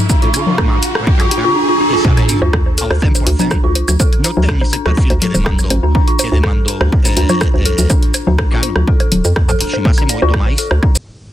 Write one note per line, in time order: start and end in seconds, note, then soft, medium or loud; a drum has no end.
0.00 riser medium
0.09 0.14 D4 loud
0.09 kick loud
0.09 shaker soft
0.22 0.29 F4 loud
0.22 closed hi-hat soft
0.34 closed hi-hat medium
0.34 high woodblock medium
0.34 shaker soft
0.47 high conga medium
0.58 0.63 D4 loud
0.58 kick loud
0.58 cross-stick loud
0.71 0.78 F4 loud
0.83 closed hi-hat loud
0.83 shaker soft
0.95 cross-stick medium
1.07 1.12 D4 loud
1.07 kick loud
1.20 1.26 F4 loud
1.20 closed hi-hat soft
1.20 high woodblock medium
1.31 1.36 D4 loud
1.31 closed hi-hat loud
1.44 1.51 F4 loud
1.56 1.61 D4 loud
1.69 1.75 F4 loud
1.80 1.85 D4 loud
1.93 2.00 F4 loud
2.05 kick loud
2.05 sub drop medium
2.05 high bongo soft
2.17 2.24 D4 medium
2.17 closed hi-hat soft
2.17 high woodblock medium
2.29 2.34 D4 loud
2.29 closed hi-hat medium
2.29 shaker soft
2.42 2.59 D2 loud
2.42 2.48 F4 loud
2.42 high bongo medium
2.53 kick loud
2.53 cross-stick medium
2.66 high bongo soft
2.78 2.81 A4 medium
2.78 closed hi-hat loud
2.78 shaker soft
2.90 2.99 D2 medium
2.90 cross-stick medium
2.90 high bongo medium
3.02 3.05 D4 medium
3.02 kick loud
3.02 high woodblock medium
3.15 closed hi-hat soft
3.15 high bongo soft
3.15 shaker medium
3.27 3.36 D2 loud
3.27 closed hi-hat medium
3.39 3.46 D4 medium
3.39 high conga medium
3.39 shaker soft
3.51 3.56 D4 loud
3.51 kick loud
3.51 cross-stick loud
3.51 high bongo medium
3.51 shaker soft
3.64 3.77 D2 loud
3.64 3.70 F4 loud
3.75 3.84 C2 loud
3.75 closed hi-hat medium
3.75 high bongo soft
3.88 3.96 D2 medium
3.88 high conga medium
3.88 high woodblock medium
3.88 shaker medium
4.00 4.03 A4 medium
4.00 kick loud
4.00 high bongo medium
4.00 shaker soft
4.13 closed hi-hat soft
4.24 4.27 D4 medium
4.24 closed hi-hat loud
4.24 high bongo soft
4.24 shaker soft
4.37 4.54 D2 loud
4.37 high conga medium
4.49 kick loud
4.49 cross-stick loud
4.61 4.68 D4 medium
4.61 high bongo medium
4.73 4.78 D4 loud
4.73 closed hi-hat loud
4.73 high woodblock medium
4.86 4.94 D2 medium
4.86 4.92 F4 loud
4.86 cross-stick medium
4.86 high bongo soft
4.86 high conga medium
4.97 kick loud
5.10 5.18 D2 loud
5.10 closed hi-hat soft
5.10 high bongo medium
5.22 5.25 A4 medium
5.22 closed hi-hat loud
5.22 high conga medium
5.34 5.60 D1 medium
5.34 high bongo soft
5.34 shaker soft
5.46 5.49 D4 medium
5.46 kick loud
5.46 cross-stick loud
5.59 5.67 D2 medium
5.59 high conga medium
5.59 high woodblock medium
5.59 shaker soft
5.70 5.80 A1 loud
5.70 closed hi-hat loud
5.70 high bongo medium
5.83 6.00 D2 medium
5.83 5.90 D4 medium
5.95 6.00 D4 loud
5.95 kick loud
5.95 high bongo soft
6.08 6.14 F4 loud
6.08 closed hi-hat soft
6.19 closed hi-hat loud
6.19 high bongo medium
6.19 shaker soft
6.32 6.49 D2 loud
6.44 6.46 A4 medium
6.44 kick loud
6.44 cross-stick loud
6.44 high bongo soft
6.44 high woodblock medium
6.68 6.71 D4 medium
6.68 closed hi-hat loud
6.68 shaker soft
6.81 6.89 D2 medium
6.81 cross-stick medium
6.81 high bongo medium
6.92 kick loud
7.05 7.12 D4 medium
7.05 closed hi-hat soft
7.05 high bongo soft
7.05 shaker soft
7.17 7.26 D2 loud
7.17 7.22 D4 loud
7.17 closed hi-hat loud
7.29 7.36 F4 loud
7.29 high bongo medium
7.29 high conga medium
7.29 high woodblock medium
7.29 shaker soft
7.41 kick loud
7.41 cross-stick loud
7.41 shaker soft
7.54 7.67 D2 loud
7.54 high bongo soft
7.65 7.75 C2 loud
7.65 7.68 A4 medium
7.65 closed hi-hat loud
7.78 7.87 D2 medium
7.78 high conga medium
7.78 shaker soft
7.90 7.93 D4 medium
7.90 kick loud
7.90 high bongo medium
7.90 shaker soft
8.03 closed hi-hat soft
8.14 closed hi-hat loud
8.14 high bongo soft
8.14 high woodblock medium
8.14 shaker soft
8.27 8.44 D2 loud
8.27 8.34 D4 medium
8.27 high conga medium
8.39 8.44 D4 loud
8.39 kick loud
8.39 cross-stick loud
8.39 high bongo medium
8.52 8.58 F4 loud
8.63 closed hi-hat loud
8.63 high bongo soft
8.76 8.84 D2 medium
8.76 cross-stick medium
8.76 high conga medium
8.88 8.90 A4 medium
8.88 kick loud
9.00 closed hi-hat soft
9.00 high bongo medium
9.00 high woodblock medium
9.12 9.21 D1 medium
9.12 closed hi-hat medium
9.12 high conga medium
9.25 9.33 F2 medium
9.25 high bongo soft
9.25 shaker soft
9.36 9.54 F2 medium
9.36 kick loud
9.36 cross-stick medium
9.49 9.56 A4 loud
9.49 high bongo medium
9.49 high conga medium
9.49 shaker soft
9.61 9.68 D4 medium
9.61 closed hi-hat medium
9.73 9.80 A4 medium
9.73 high bongo soft
9.85 kick loud
9.85 high bongo soft
9.98 10.04 D4 medium
9.98 closed hi-hat soft
9.98 high woodblock medium
10.09 10.14 D5 medium
10.09 closed hi-hat medium
10.09 shaker soft
10.22 10.39 D2 loud
10.22 10.29 F4 loud
10.22 high bongo medium
10.34 kick loud
10.34 cross-stick medium
10.47 high bongo soft
10.58 10.61 A4 medium
10.58 closed hi-hat medium
10.58 shaker soft
10.71 10.79 D2 medium
10.71 cross-stick medium
10.71 high bongo medium
10.83 10.86 D4 medium
10.83 kick loud
10.83 high woodblock medium